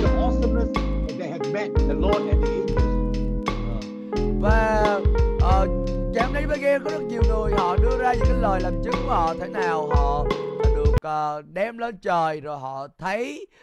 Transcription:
Already playing: A#3
0.06 A#1 G#3 C4 C#4 D#4 C5, kick, closed hi-hat
0.42 closed hi-hat
0.74 G#1, cross-stick, closed hi-hat
1.09 closed hi-hat
1.40 G#4, closed hi-hat
1.75 G#3 C4 C#4 D#4 A#4, kick, closed hi-hat
2.00 A#1
2.08 G#4
2.13 cross-stick, closed hi-hat
2.32 kick
2.43 A#4, closed hi-hat
2.68 D#1, closed hi-hat
2.77 F1 G#3 B3 D#4 B4, kick, closed hi-hat
3.14 closed hi-hat
3.46 D#1, cross-stick, closed hi-hat
3.82 closed hi-hat
4.13 E1 G#3 D4 F#4 G#4, closed hi-hat
4.46 A#4, kick
4.51 closed hi-hat
4.73 F#1
4.81 G#4
4.85 cross-stick, closed hi-hat
5.05 kick
5.15 A#4, closed hi-hat
5.19 kick
5.39 E1, kick, closed hi-hat
5.49 D#1 F#3 C#4 F4 C5, kick, closed hi-hat
5.87 closed hi-hat
6.19 F1, cross-stick, closed hi-hat
6.54 closed hi-hat
6.85 G#4, closed hi-hat
7.19 A#4, kick
7.24 closed hi-hat
7.45 F#1
7.53 G#4
7.58 cross-stick, closed hi-hat
7.78 kick
7.87 A#4
7.91 closed hi-hat
8.13 D#1, closed hi-hat
8.21 D1 F#3 C4 E4 C5, kick, closed hi-hat
8.60 closed hi-hat
8.89 B4, closed hi-hat
8.94 D1, cross-stick
9.27 closed hi-hat
9.57 A4
9.62 closed hi-hat
9.91 B4, kick
9.96 closed hi-hat
10.18 E1
10.25 G#4
10.30 cross-stick, closed hi-hat
10.60 A4, closed hi-hat
10.64 kick
10.85 E1, kick, closed hi-hat
10.93 B4

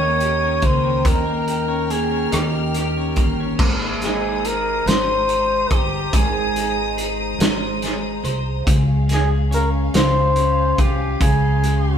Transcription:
Already playing: D#2 D#3 C#4 G4 A#4 C#5 G5 A#5 D#6
0.02 A#3
0.20 G4, closed hi-hat
0.43 C#4
0.62 C#2 A#3 C5, kick, closed hi-hat
0.85 C#4
1.04 D#2 D#3 A#4 F6, kick, closed hi-hat
1.26 A#3
1.48 closed hi-hat
1.68 C#4
1.90 A#3 G#4, closed hi-hat
2.11 C#4
2.31 D#2 D#3 G4, cross-stick, closed hi-hat
2.53 A#3
2.74 G4, cross-stick, closed hi-hat
2.97 C#4
3.16 G1 A#3, kick, closed hi-hat
3.40 C#4
3.58 G#1 G#3 C5 A#5 D#6, kick, crash
4.01 D#4 G#4, snare, closed hi-hat
4.45 G#4 A#4, closed hi-hat
4.86 G#1 C5, snare, closed hi-hat
5.29 closed hi-hat
5.70 G1 C5, kick, closed hi-hat
5.75 G4
6.13 G#1 G#3 G#4, kick, closed hi-hat
6.56 D#4, closed hi-hat
6.98 G#4, closed hi-hat
7.39 G#1 C5, snare, closed hi-hat
7.82 G#4, snare, closed hi-hat
8.23 C2 C5, closed hi-hat
8.66 C#2 C#4 F5, kick, closed hi-hat
9.09 G#3, snare, closed hi-hat
9.13 G#4
9.51 C#4 A#4, closed hi-hat
9.94 C#2 F4 C5, snare, closed hi-hat
10.36 C#4, closed hi-hat
10.78 C2 F4 G4, kick, closed hi-hat
11.20 C#2 C#3 G#4 C6, kick, closed hi-hat
11.63 G#3, closed hi-hat

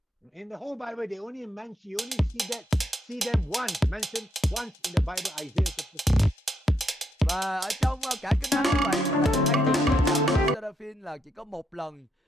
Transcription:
1.99 closed hi-hat
2.11 closed hi-hat
2.19 kick
2.40 closed hi-hat
2.52 closed hi-hat
2.73 kick, closed hi-hat
2.80 closed hi-hat
2.93 closed hi-hat
3.21 closed hi-hat
3.34 kick
3.54 closed hi-hat
3.68 closed hi-hat
3.75 closed hi-hat
3.82 kick
4.03 closed hi-hat
4.16 closed hi-hat
4.36 closed hi-hat
4.44 kick, closed hi-hat
4.56 closed hi-hat
4.84 closed hi-hat
4.97 kick
5.17 closed hi-hat
5.25 closed hi-hat
5.38 closed hi-hat
5.58 kick
5.66 closed hi-hat
5.79 closed hi-hat
5.99 closed hi-hat
6.07 kick, closed hi-hat
6.10 kick
6.13 kick
6.16 kick, closed hi-hat
6.19 kick
6.21 kick
6.23 kick
6.25 kick
6.48 closed hi-hat
6.68 kick
6.81 closed hi-hat
6.88 closed hi-hat
7.01 closed hi-hat
7.22 kick
7.29 closed hi-hat
7.42 closed hi-hat
7.62 closed hi-hat
7.70 closed hi-hat
7.83 kick, closed hi-hat
8.03 closed hi-hat
8.11 closed hi-hat
8.31 kick
8.44 closed hi-hat
8.52 D3 C#4, closed hi-hat
8.64 F#3 D4, snare, closed hi-hat, high woodblock
8.66 high woodblock
8.68 high woodblock
8.70 C#4, kick, high woodblock
8.72 high woodblock
8.75 high woodblock
8.79 high woodblock
8.82 high woodblock
8.85 high woodblock
8.90 E4, snare, closed hi-hat
9.05 closed hi-hat
9.13 D4
9.26 A4, kick, closed hi-hat
9.33 C4, closed hi-hat
9.44 A4, closed hi-hat
9.54 C4, high woodblock
9.66 C4
9.74 D4, snare, closed hi-hat
9.87 C4, kick, high woodblock
9.92 kick
9.99 kick
10.06 E4, snare, closed hi-hat
10.15 closed hi-hat
10.28 C4, snare, high woodblock
10.35 G4, kick
10.42 B4
10.48 B3, high woodblock

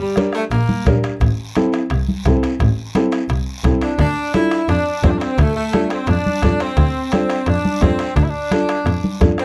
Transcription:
0.01 G3
0.16 D4 G4 A#4, bombo rim, high conga, high timbale, short guiro
0.33 A3, bombo rim, high timbale, short guiro
0.51 A#1 A#3, bombo rim, high timbale, long guiro
0.69 high conga
0.86 A#1 D4 G4 A#4, bombo low, bombo rim, high conga, high timbale, short guiro
1.03 bombo rim, high timbale, short guiro
1.21 A1, bombo low, bombo rim, high timbale, long guiro
1.55 C4 E4 A4, bombo rim, high conga, high timbale, short guiro
1.72 bombo rim, high timbale, short guiro
1.90 C2, bombo rim, high timbale, long guiro
2.08 high conga
2.25 C2 C4 E4 A4, bombo low, bombo rim, high conga, high timbale, low timbale, short guiro
2.43 bombo rim, high timbale, short guiro
2.60 A1, bombo low, bombo rim, high timbale, long guiro
2.95 C4 E4 A4, bombo rim, high conga, high timbale, short guiro
3.12 bombo rim, high timbale, short guiro
3.29 C2, bombo rim, high timbale, long guiro
3.64 C2 C4 E4 A4, bombo low, bombo rim, high conga, high timbale, short guiro
3.81 D4, bombo rim, high timbale, short guiro
3.99 D2 D4, bombo low, bombo rim, high timbale, long guiro
4.34 D4 E4 F4 A4, bombo rim, high conga, high timbale, short guiro
4.51 bombo rim, high timbale, short guiro
4.68 F2 D4, bombo rim, high timbale, long guiro
5.03 F2 C4 D4 F4 A4, bombo low, bombo rim, high conga, high timbale, low timbale, short guiro
5.10 D4
5.19 C4, bombo rim, high timbale, short guiro
5.38 D2 A3, bombo low, bombo rim, high timbale, long guiro
5.57 A3
5.72 D4 F4 A4, bombo rim, high conga, high timbale, short guiro
5.90 C4, bombo rim, high timbale, short guiro
6.06 F2 D4, bombo rim, high timbale, long guiro
6.26 high conga
6.42 F2 D4 F4 A4, bombo low, bombo rim, high conga, high timbale, short guiro
6.60 C4, bombo rim, high timbale, short guiro
6.77 D2, bombo low, bombo rim, high timbale, long guiro
7.12 C4 D4 F4 A4, bombo rim, high conga, high timbale, short guiro
7.29 bombo rim, high timbale, short guiro
7.46 F2 D4, bombo rim, high timbale, long guiro
7.65 high conga
7.81 F2 C4 D4 F4 A4, bombo low, bombo rim, high conga, high timbale, low timbale, short guiro
7.99 bombo rim, high timbale, short guiro
8.16 D2 D4, bombo low, bombo rim, high timbale, long guiro
8.23 E4
8.30 D4
8.51 D4 F4 A4, bombo rim, high conga, high timbale, short guiro
8.69 bombo rim, high timbale, short guiro
8.86 F2, bombo rim, high timbale, long guiro
9.04 high conga
9.20 F2 D4 F4 A4, bombo low, bombo rim, high conga, high timbale, short guiro
9.38 C4, bombo rim, high timbale, short guiro

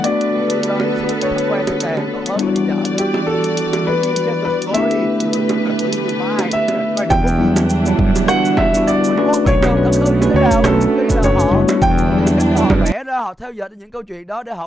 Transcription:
0.00 A3 B3 D5, closed hi-hat
0.05 D3 B3 D4 F#4 A4 B4
0.21 closed hi-hat
0.50 closed hi-hat
0.63 closed hi-hat
0.80 high bongo
1.09 closed hi-hat
1.21 C#5, closed hi-hat
1.38 closed hi-hat
1.67 closed hi-hat, high bongo
1.80 closed hi-hat
1.97 high bongo
2.26 closed hi-hat
2.36 G3 B3 D4, closed hi-hat
2.40 E3 G3 E4 F#4 D5
2.56 closed hi-hat
2.85 closed hi-hat
2.98 G4, closed hi-hat
3.14 high bongo
3.26 A4
3.44 closed hi-hat
3.57 closed hi-hat
3.73 closed hi-hat, high bongo
3.87 B4
4.03 closed hi-hat
4.16 closed hi-hat
4.45 B4
4.62 closed hi-hat
4.71 A3 B3 D4 E5, closed hi-hat
4.76 D3 A3 E4 G4 B4
4.91 closed hi-hat
5.20 closed hi-hat
5.33 closed hi-hat
5.49 closed hi-hat, high bongo
5.79 closed hi-hat
5.93 closed hi-hat
6.09 closed hi-hat
6.39 closed hi-hat, high bongo
6.51 E5, closed hi-hat
6.68 closed hi-hat, high bongo
6.97 closed hi-hat
7.10 E2 D3 E3 D4 E4 G5, kick, high bongo, cabasa
7.27 cabasa
7.38 F#3 G3 B3 D4 E4
7.56 high bongo, cabasa
7.70 cabasa
7.85 F#3 G3 B3 D4 E4, cabasa
7.99 G2, kick
8.15 high bongo, cabasa
8.27 G3 B3 D4 E4 F#4 F#5, cross-stick, cabasa
8.45 cabasa
8.57 E5, kick, high bongo
8.73 G3 B3 D4 E4 F#4, cabasa
8.87 D5, cabasa
9.04 cabasa
9.15 A3 C#4 D4 F#4 B4, high bongo
9.33 cabasa
9.46 B1 A3 B3 C#5, kick, cabasa
9.63 high bongo, cabasa
9.73 A3 C#4 D4 F#4 B4
9.93 cabasa
10.06 cabasa
10.20 A3 C#4 D4 F#4 B4, high bongo, cabasa
10.34 D2 C#5
10.51 kick, cabasa
10.62 B1 A3 C#4 D4 F#4 A4 B4, cross-stick, high bongo, cabasa
10.81 cabasa
11.08 A3 C#4 D4 F#4 B4, kick, cabasa
11.22 F#1 C#5, high bongo, cabasa
11.39 cabasa
11.50 F#1 G3 B3 D4 E4 F#4
11.68 high bongo, cabasa
11.82 E2 D3 E3 D4 E4 G5, kick, cabasa
11.98 cabasa
12.10 F#3 G3 B3 D4 E4
12.27 high bongo, cabasa
12.40 cabasa
12.55 F#3 G3 B3 D4 E4, cabasa
12.70 G2, kick, high bongo
12.86 cabasa

